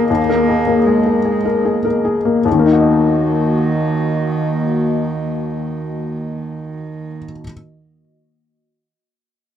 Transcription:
Already playing: A#3 G#4 A#4 D#5
0.10 D#2 A#3
0.30 A#4
0.49 G#4
0.67 A#3
0.84 G#3 G#4
1.06 A#4
1.25 G#4
1.45 A#4
1.65 G#4
1.85 A#4
2.05 G#4
2.25 A#3
2.45 D#2 D#3 A#3 F#4 D#5
2.52 D#3
2.59 A#3
2.66 D#4
2.73 F#4
2.80 D#5

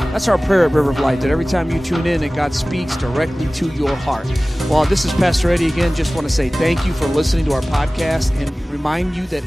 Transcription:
Already playing: C2 C4 G4 D#5
0.00 C3, clap, shaker
0.13 shaker
0.24 C3, shaker
0.37 C3, shaker
0.49 C3, shaker
0.61 C3
0.73 C3 G3 D#4 C5, mid tom, shaker
0.85 C3, shaker
0.97 clap, shaker
1.09 C3, mid tom
1.21 C3 G3 D#4 C5, shaker
1.33 C3, shaker
1.45 C3, shaker
1.58 C3
1.69 C3, shaker
1.82 shaker
1.94 C3 G3 D#4 C5, clap, shaker
2.06 C3, shaker
2.18 C3, shaker
2.30 C3, shaker
2.42 C3, shaker
2.54 C3, shaker
2.66 G3 D#4 C5, mid tom, shaker
2.78 C3, shaker
2.90 C3, clap, shaker
3.03 C3, mid tom
3.15 C3 G3 D#4 C5, clap, shaker
3.27 C3, shaker
3.39 C3, shaker
3.63 C3, shaker
3.75 C3, shaker
3.87 C3, clap, shaker
3.99 C3, shaker
4.11 C3, shaker
4.24 C3, shaker
4.36 C4 G4 D#5, kick, closed hi-hat, crash, shaker
4.48 shaker
4.60 C2 C3 G3 D#4 C5, clap, mid tom, open hi-hat, shaker
4.72 C3, closed hi-hat, shaker
4.84 C3, kick, clap, closed hi-hat, shaker
4.96 C3, mid tom
5.08 C2 C3 G3 D#4 C5, snare, open hi-hat, shaker
5.20 C3, closed hi-hat, shaker
5.32 kick, closed hi-hat, shaker
5.45 C3, kick, shaker
5.57 C2 C3, open hi-hat, shaker
5.69 C2 C3, snare, closed hi-hat, shaker
5.81 C3 G3 D#4 C5, kick, clap, closed hi-hat, shaker
5.93 C3, shaker
6.05 C2 C3, snare, open hi-hat, shaker
6.17 closed hi-hat, shaker
6.29 C3, kick, closed hi-hat, shaker
6.41 C3, shaker
6.53 C2 C3 G3 D#4 C5, mid tom, open hi-hat, shaker
6.66 C3, closed hi-hat, shaker
6.78 C3, kick, clap, closed hi-hat, shaker
6.90 C3, mid tom
7.02 C2 G3 D#4 C5, open hi-hat, shaker
7.14 C3, closed hi-hat, shaker
7.26 C3, kick, closed hi-hat, shaker
7.38 C3, kick, shaker
7.50 C2 C3, open hi-hat, shaker
7.62 C2 C3, snare, closed hi-hat, shaker
7.74 C3, kick, clap, closed hi-hat, shaker
7.87 shaker
7.99 C2 C3, snare, open hi-hat, shaker
8.11 C3, closed hi-hat, shaker
8.23 C3, kick, closed hi-hat, shaker
8.35 C3, shaker
8.47 C2 C3 G3 D#4 C5, clap, mid tom, open hi-hat, shaker

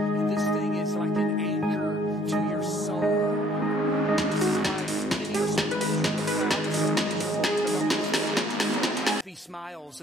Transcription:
Already playing: G#3 D#4 G#4 D#5 F#5
0.37 G#3 D#4 G#4 D#5
0.46 G#3 D#4 G#4 D#5, riser
1.16 G#3 D#4 G#4 D#5
1.62 G#3 D#4 G#4 G#5
2.32 G#3 D#4 G#4 D#5
3.02 G#3 D#4 G#4 D#5
3.62 G#3 D#4 G#4 D#5
4.09 G#3 D#4 G#4 D#5
4.18 G#1 G#3 D#4 G#4, kick, snare, closed hi-hat, riser
4.32 G#1, snare, closed hi-hat
4.41 F#4 G#4, closed hi-hat, open hi-hat
4.55 F#4, snare, closed hi-hat
4.65 G#1, kick, snare, closed hi-hat
4.78 closed hi-hat
4.88 G#1 G#3 D#4 G#4 D#5, closed hi-hat, open hi-hat
5.02 closed hi-hat
5.11 kick, snare, closed hi-hat
5.25 G#1, closed hi-hat
5.34 G#3 D#4 G#4 G#5, closed hi-hat, open hi-hat
5.48 A1, closed hi-hat
5.58 kick, snare, closed hi-hat
5.71 G#1 B4, closed hi-hat
5.81 B4, closed hi-hat, open hi-hat
5.95 closed hi-hat
6.04 G#3 D#4 G#4 D#5, kick, snare, closed hi-hat
6.18 G#1, snare, open hi-hat
6.27 B4, closed hi-hat, open hi-hat
6.41 B4, closed hi-hat
6.51 G#1, kick, snare, closed hi-hat
6.64 closed hi-hat
6.74 G#3 D#4 G#4 D#5, closed hi-hat, open hi-hat
6.87 G#1, closed hi-hat
6.97 kick, snare, closed hi-hat
7.11 snare, closed hi-hat
7.20 G#1, kick, snare, closed hi-hat, open hi-hat
7.34 G#3 D#4 G#4 D#5, closed hi-hat
7.44 G#1 G#4, kick, snare, closed hi-hat
7.57 G#1, closed hi-hat
7.67 closed hi-hat, open hi-hat
7.81 G#3 D#4 G#4 D#5, closed hi-hat
7.90 G#1 G#3 D#4 G#4 D#5, kick, snare, closed hi-hat
8.04 G#1, snare, closed hi-hat
8.14 snare, closed hi-hat, open hi-hat
8.27 snare, closed hi-hat
8.37 G#1, kick, snare, closed hi-hat
8.50 closed hi-hat
8.60 G#1 G#3 D#4 G#4 D#5, snare, closed hi-hat, open hi-hat
8.74 closed hi-hat
8.83 kick, snare, closed hi-hat
8.97 G#1, snare, closed hi-hat
9.07 G#3 D#4 G#4 G#5, snare, open hi-hat

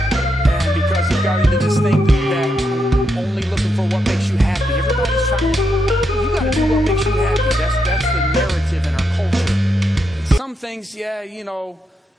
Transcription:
Already playing: G#1
0.00 G5
0.11 C2 F5, kick, snare, ride
0.45 D#5, kick, ride
0.60 F2, kick, hi-hat pedal, ride
0.66 D5
0.95 F5, ride
1.10 G2, kick, snare, ride
1.15 D#5
1.44 C5, kick, ride
1.60 G#2 G#4, hi-hat pedal, mid tom
1.76 mid tom
1.92 G4, mid tom
2.08 C#3, kick, crash
2.43 ride
2.58 B2, kick, hi-hat pedal, ride
2.92 kick, ride
3.08 A#2, kick, ride
3.24 G#2
3.40 F2, ride
3.57 G#2, kick, hi-hat pedal, ride
3.91 ride
4.06 G2, kick, snare, ride
4.40 kick, ride
4.55 C2, kick, hi-hat pedal, ride
4.61 C#5
4.89 B4, ride
5.05 A#1 C5, kick, ride
5.38 E4, ride
5.54 G1 G4, kick, hi-hat pedal, ride
5.88 A#4, ride
6.03 F1, kick, ride
6.09 G#4
6.36 C4, ride
6.52 G1 D#4, kick, hi-hat pedal, ride
6.86 G4, ride
7.01 G#1, kick, ride
7.06 G#4
7.36 C5, ride
7.50 A#1 D#5, kick, hi-hat pedal, ride
7.85 G5, ride
8.00 C2 F5, kick, ride
8.34 C5, snare, ride
8.49 D#2, kick, hi-hat pedal, ride
8.84 ride
8.98 F2, kick, ride
9.33 snare, ride
9.47 G2, kick, hi-hat pedal, ride
9.82 ride
9.97 F2, kick, ride
10.13 D#2
10.30 C2 G#4, kick, crash

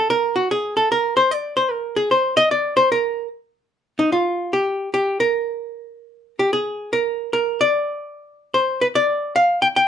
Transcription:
0.10 A#4
0.36 F#4
0.51 G#4
0.77 A4
0.92 A#4
1.17 C5
1.31 D5
1.57 C5
1.71 A#4
1.96 G#4
2.11 C5
2.37 D#5
2.51 D5
2.77 C5
2.92 A#4
3.99 D#4
4.12 F4
4.53 G4
4.94 G4
5.20 A#4
6.39 G4
6.53 G#4
6.93 A#4
7.33 A#4
7.61 D5
8.54 C5
8.81 B4
8.95 D5
9.36 F5
9.62 G5
9.76 G5

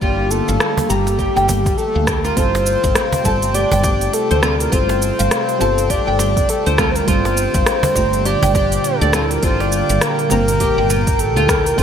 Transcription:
Already playing: D3 G3 A#3 F4 G4
0.01 G1 F4 G4, kick, shaker
0.31 A4, shaker
0.48 G1 F5, shaker
0.60 cross-stick, shaker
0.78 cajon bass
0.89 G1 G4 A#5, shaker
1.07 cajon slap, shaker
1.19 G4, kick, shaker
1.36 G1 G5, cajon slap
1.48 G4, cajon bass, shaker
1.66 kick, cajon slap, shaker
1.77 A4, shaker
1.95 D2 F5
2.07 G4, kick, cross-stick, shaker
2.24 F4 A#4, cajon slap, shaker
2.35 G1 C3 G3 A3 C4 F4 G4 A4 C5 G5, kick, open hi-hat, shaker
2.55 cajon slap
2.66 shaker
2.84 G1 F5, kick, open hi-hat, shaker
2.95 cross-stick, open hi-hat, shaker
3.12 cajon bass, open hi-hat
3.23 G1 G3 C4 F4 A5, kick, cajon slap, shaker
3.27 A4
3.42 open hi-hat, shaker
3.54 G4 D5, open hi-hat, shaker
3.72 G1 G5, cajon bass
3.83 G4, kick, cajon slap, shaker
4.01 open hi-hat, shaker
4.13 A4, open hi-hat, shaker
4.31 D2 C5, open hi-hat
4.42 G3 C4 F4 A4, cross-stick, shaker
4.60 A#4, open hi-hat, shaker
4.70 G1 G3 C4 F4 A4 C5, kick, open hi-hat, shaker
4.74 A4
4.89 cajon slap
5.02 shaker
5.19 G1 F5, open hi-hat, shaker
5.31 cross-stick, open hi-hat, shaker
5.49 open hi-hat
5.58 G1 G3 C4 F4 A5, cajon slap, shaker
5.62 A4
5.78 open hi-hat, shaker
5.90 G4 D5, kick, open hi-hat, shaker
6.07 G1 G5
6.19 G4, cajon slap, shaker
6.37 kick, open hi-hat, shaker
6.49 A4, open hi-hat, shaker
6.66 D2 C5, open hi-hat
6.78 G3 C4 F4 A4, kick, cross-stick, shaker
6.91 C5
6.96 A#4, open hi-hat, shaker
7.06 G1 A#2 D3 G3 C4 F4 G4 A4 C5, kick, open hi-hat, shaker
7.25 cajon slap
7.37 shaker
7.54 G1 F5, kick, open hi-hat, shaker
7.66 cross-stick, open hi-hat, shaker
7.83 cajon bass, open hi-hat
7.94 G1 G3 C4 F4 A#5, kick, cajon slap, shaker
7.98 A3
8.13 open hi-hat, shaker
8.25 G4 D5, open hi-hat, shaker
8.43 G1 G5, cajon bass
8.55 G4, kick, cajon slap, shaker
8.72 open hi-hat, shaker
8.84 A4, open hi-hat, shaker
9.01 D2 D5, open hi-hat
9.13 G3 C4 F4 A4, cross-stick, shaker
9.31 A#4, open hi-hat, shaker
9.41 G1 G3 C4 F4 C5, kick, open hi-hat, shaker
9.45 A4
9.60 D5, cajon slap
9.72 shaker
9.89 G1 F5, open hi-hat, shaker
10.01 A#4, cross-stick, open hi-hat, shaker
10.19 open hi-hat
10.29 G1 G3 C4 F4 A#4 A#5, cajon slap, shaker
10.33 A#3
10.48 open hi-hat, shaker
10.60 G4, kick, open hi-hat, shaker
10.78 G1 G5
10.89 F4, cajon slap, shaker
11.07 kick, open hi-hat, shaker
11.19 A4, open hi-hat, shaker
11.36 D2 F4, open hi-hat
11.48 A#4, kick, cross-stick, shaker
11.66 A#4, open hi-hat, shaker
11.76 G1 C3 G3 A3 C4 F4 C5, kick, open hi-hat, shaker

